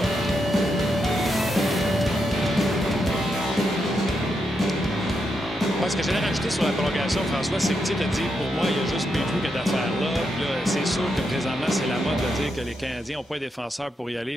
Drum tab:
HH |o-o-o-o-o-o-o-o-|o-o-o-o-o-o-o---|o---o---o---o---|o---o---o---o---|
SD |----o-------o---|----o-o----oo-oo|----o--o----o---|----o-------o---|
FT |----------------|----------------|----------------|----------------|
BD |o-o---o-o-----o-|o-o---o-o-------|o-----o-o-------|o-----o-o-------|

HH |o---o---o---o---|o---o---o---o---|o---------------|
SD |----o-------o---|----o--o----o-o-|----------------|
FT |----------------|---------------o|o---------------|
BD |o-----o-o-------|o-----o-o-------|o---------------|